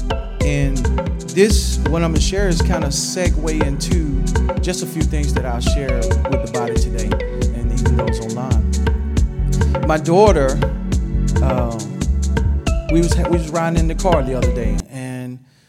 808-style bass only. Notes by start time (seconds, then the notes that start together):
Already playing: E1
0.63 E1
0.84 B1
1.50 B1
2.16 E1
2.38 E1
2.60 B1
3.26 E1
4.13 E1
4.35 B1
5.01 B1
5.67 F#1
5.88 F#1
6.10 C#2
6.76 F#1
7.64 F#1
7.86 C#2
8.51 C#2
9.17 F#1
9.39 F#1
9.60 C#2
10.27 F#1
11.14 F#1
11.36 C#2
12.01 C#2
12.37 B1
12.45 C#2
12.67 E1
12.89 E1
13.11 B1
13.77 E1
14.65 E1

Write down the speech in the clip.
and this what I'm gonna share is kind of segue into just a few things that I'll share with the body today, and even those online my daughter, uh, we was we was riding in the car the other day, and